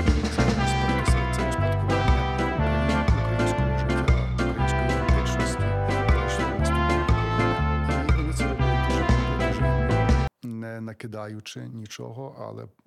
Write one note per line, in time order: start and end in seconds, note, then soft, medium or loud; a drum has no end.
0.08 0.34 D2 loud
0.08 0.26 D3 loud
0.08 kick loud
0.08 snare medium
0.23 snare medium
0.38 0.55 B1 medium
0.38 0.50 B2 medium
0.38 0.49 A3 loud
0.38 0.49 C4 medium
0.38 0.51 D4 medium
0.38 0.51 F4 medium
0.38 0.49 F4 loud
0.38 0.51 C5 loud
0.38 snare medium
0.48 snare loud
0.57 1.00 C2 loud
0.57 0.98 B3 medium
0.57 1.39 E4 medium
0.57 0.96 G4 loud
0.87 0.99 G3 medium
0.87 0.99 B3 medium
0.87 1.01 C4 medium
0.87 1.01 E4 medium
0.87 1.00 E4 medium
0.87 1.01 B4 loud
0.87 closed hi-hat loud
0.99 1.58 B3 medium
0.99 1.39 F4 loud
1.08 1.51 B1 medium
1.08 kick loud
1.08 cross-stick loud
1.38 1.49 G3 medium
1.38 1.49 B3 medium
1.38 1.51 C4 medium
1.38 1.51 E4 medium
1.38 1.50 E4 medium
1.38 1.59 E4 medium
1.38 1.51 B4 medium
1.38 closed hi-hat medium
1.58 2.08 G1 loud
1.58 2.55 G3 medium
1.58 1.88 B3 medium
1.58 1.74 E4 medium
1.88 2.00 G3 medium
1.88 2.55 B3 medium
1.88 2.00 B3 medium
1.88 2.01 C4 medium
1.88 2.01 E4 medium
1.88 2.40 E4 medium
1.88 2.00 E4 medium
1.88 2.36 G4 loud
1.88 2.02 B4 medium
1.88 closed hi-hat medium
2.08 2.51 C2 loud
2.08 2.14 E4 soft
2.08 2.14 B4 soft
2.08 kick loud
2.08 cross-stick loud
2.38 2.49 G3 medium
2.38 2.50 B3 medium
2.38 2.51 C4 medium
2.38 2.51 E4 medium
2.38 2.50 E4 medium
2.38 2.58 E4 medium
2.38 2.52 B4 loud
2.38 closed hi-hat medium
2.58 3.01 D2 loud
2.58 3.08 F3 medium
2.58 3.08 A3 medium
2.58 3.09 D4 loud
2.89 2.99 A3 medium
2.89 3.00 C4 medium
2.89 3.01 D4 medium
2.89 3.02 F4 medium
2.89 3.00 F4 medium
2.89 3.02 C5 loud
2.89 closed hi-hat loud
3.08 3.51 A1 medium
3.08 4.05 F3 medium
3.08 4.05 A3 medium
3.08 4.05 D4 medium
3.08 kick loud
3.08 cross-stick loud
3.38 3.50 A3 medium
3.38 3.50 C4 medium
3.38 3.51 D4 medium
3.38 3.52 F4 medium
3.38 3.50 F4 medium
3.38 3.52 C5 loud
3.38 closed hi-hat medium
3.58 4.01 C2 loud
3.88 3.99 A3 medium
3.88 4.00 C4 medium
3.88 4.01 D4 medium
3.88 4.02 F4 medium
3.88 4.00 F4 medium
3.88 4.02 C5 loud
3.88 closed hi-hat medium
4.08 4.51 B1 loud
4.08 4.15 F4 soft
4.08 4.15 C5 soft
4.08 kick loud
4.08 cross-stick loud
4.38 4.50 A3 medium
4.38 4.50 C4 loud
4.38 4.51 D4 medium
4.38 4.52 F4 medium
4.38 4.50 F4 medium
4.38 4.52 C5 loud
4.38 closed hi-hat medium
4.58 5.01 C2 medium
4.58 4.98 B3 medium
4.58 5.39 E4 medium
4.58 4.96 G4 medium
4.89 5.00 G3 medium
4.89 5.00 B3 medium
4.89 5.02 C4 medium
4.89 5.02 E4 medium
4.89 5.00 E4 medium
4.89 5.02 B4 medium
4.89 closed hi-hat loud
5.00 5.57 B3 medium
5.00 5.40 F4 medium
5.09 5.51 B1 medium
5.09 kick loud
5.09 cross-stick loud
5.39 5.50 G3 medium
5.39 5.50 B3 medium
5.39 5.52 C4 medium
5.39 5.52 E4 medium
5.39 5.58 E4 medium
5.39 5.50 E4 medium
5.39 5.52 B4 medium
5.39 closed hi-hat loud
5.58 6.09 G1 medium
5.58 6.55 G3 medium
5.58 6.55 B3 medium
5.58 5.73 E4 medium
5.88 5.99 G3 medium
5.88 6.00 B3 medium
5.88 6.02 C4 medium
5.88 6.00 E4 medium
5.88 6.02 E4 medium
5.88 6.08 G4 medium
5.88 6.02 B4 loud
5.88 closed hi-hat medium
6.09 6.51 C2 loud
6.09 6.15 E4 soft
6.09 6.38 F4 medium
6.09 6.15 B4 soft
6.09 kick loud
6.09 cross-stick loud
6.38 6.49 G3 medium
6.38 6.50 B3 medium
6.38 6.52 C4 medium
6.38 6.52 E4 medium
6.38 6.50 E4 medium
6.38 6.49 E4 medium
6.38 6.52 B4 loud
6.38 closed hi-hat medium
6.59 7.01 D2 loud
6.59 7.55 A3 medium
6.59 7.08 C4 medium
6.59 7.06 F4 loud
6.89 7.00 A3 medium
6.89 7.00 C4 medium
6.89 7.02 D4 medium
6.89 7.02 F4 medium
6.89 7.01 F4 medium
6.89 7.02 C5 loud
6.89 closed hi-hat loud
7.09 7.51 A1 medium
7.09 8.05 C4 medium
7.09 8.05 F4 medium
7.09 8.09 A4 loud
7.09 kick loud
7.09 cross-stick loud
7.38 7.49 A3 medium
7.38 7.50 C4 medium
7.38 7.52 D4 medium
7.38 7.52 F4 medium
7.38 7.50 F4 loud
7.38 7.52 C5 medium
7.38 closed hi-hat medium
7.59 8.01 D2 medium
7.89 8.00 A3 medium
7.89 8.00 C4 medium
7.89 8.02 D4 medium
7.89 8.02 F4 medium
7.89 8.01 F4 medium
7.89 8.02 C5 medium
7.89 closed hi-hat medium
8.09 8.52 B1 medium
8.09 8.15 F4 soft
8.09 8.15 C5 soft
8.09 kick loud
8.09 cross-stick loud
8.39 8.50 A3 medium
8.39 8.51 C4 medium
8.39 8.52 D4 medium
8.39 8.52 F4 medium
8.39 8.51 F4 medium
8.39 8.53 C5 loud
8.39 closed hi-hat medium
8.59 9.02 C2 loud
8.59 8.78 C3 medium
8.59 8.99 B3 medium
8.59 9.39 E4 medium
8.59 8.97 G4 loud
8.89 9.00 G3 medium
8.89 9.01 B3 medium
8.89 9.02 C4 medium
8.89 9.02 E4 medium
8.89 9.01 E4 medium
8.89 9.02 B4 medium
8.89 closed hi-hat loud
9.00 9.58 B3 medium
9.00 9.37 F4 medium
9.09 9.52 B1 loud
9.09 9.28 B2 medium
9.09 kick loud
9.09 snare loud
9.39 9.50 G3 medium
9.39 9.51 B3 medium
9.39 9.52 C4 medium
9.39 9.52 E4 medium
9.39 9.51 E4 medium
9.39 9.49 E4 medium
9.39 9.53 B4 loud
9.39 closed hi-hat medium
9.59 9.86 C2 medium
9.59 9.78 C3 medium
9.59 10.28 G3 medium
9.59 9.89 B3 medium
9.59 9.88 E4 medium
9.89 10.07 A1 medium
9.89 10.02 A2 medium
9.89 10.00 G3 medium
9.89 10.00 B3 medium
9.89 10.28 B3 medium
9.89 10.02 C4 medium
9.89 10.02 E4 medium
9.89 10.28 E4 medium
9.89 10.01 E4 medium
9.89 10.28 G4 loud
9.89 10.03 B4 medium
9.89 closed hi-hat medium
10.09 10.28 C2 loud
10.09 10.28 C3 medium
10.09 10.15 E4 soft
10.09 10.15 B4 soft
10.09 kick loud
10.09 snare loud